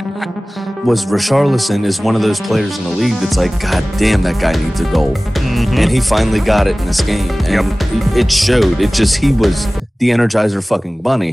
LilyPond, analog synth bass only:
\new Staff \with { instrumentName = "Analog synth bass" } { \clef bass \time 4/4 \tempo 4 = 147 r1 | r1 | r16 g,,16 g,,16 g,,16 r16 g,,16 g,,16 g,,16 r16 g,,16 g,,16 g,,16 r16 g,,16 g,,16 g,,16 | r16 g,,16 g,16 g,,16 r16 g,,16 g,,16 g,,16 r16 g,,16 g,,16 g,,16 r16 g,,16 g,,16 g,,16 |
r16 g,,16 g,,16 g,,16 r16 g,,16 g,,16 g,,16 r16 g,,16 g,,16 g,,16 r16 g,,16 g,,16 g,,16 | r16 g,,16 g,16 g,,16 r16 g,,16 g,,16 g,,16 r16 g,,16 g,,16 g,,16 r16 g,,16 g,,16 g,,16 | }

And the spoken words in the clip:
was Richarlison is one of those players in the league that's like, God damn, that guy needs a goal. And he finally got it in this game. And it- it showed. It just he was the energizer fucking bunny.